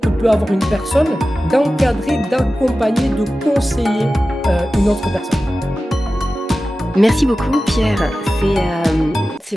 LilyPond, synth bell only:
\new Staff \with { instrumentName = "Synth bell" } { \time 4/4 \key fis \major \tempo 4 = 102 r4 cis'''8 b''8 ais''4. eis''8~ | eis''2~ eis''8 gis''4 ais''8~ | ais''8 ais''4 r8 cis'''8 cis'''8 ais''4 | b''8. cis'''8. dis'''8 b''8 gis''4 ais''8 | }